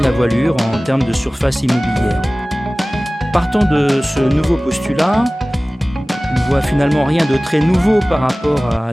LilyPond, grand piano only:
\new Staff \with { instrumentName = "Grand piano" } { \time 4/4 \key cis \minor \tempo 4 = 109 <cis' e' fis' b'>2.~ <cis' e' fis' b'>8 <dis' fis' gis' cis''>8~ | <dis' fis' gis' cis''>2.~ <dis' fis' gis' cis''>8 <dis' fis' gis' bis' cis''>8~ | <dis' fis' gis' bis' cis''>2.~ <dis' fis' gis' bis' cis''>8 r8 | <e' fis' b' dis''>1 | }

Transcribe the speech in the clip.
la voilure en termes de surface immobilière. Partant de ce nouveau postulat, je ne vois finalement rien de très nouveau par rapport à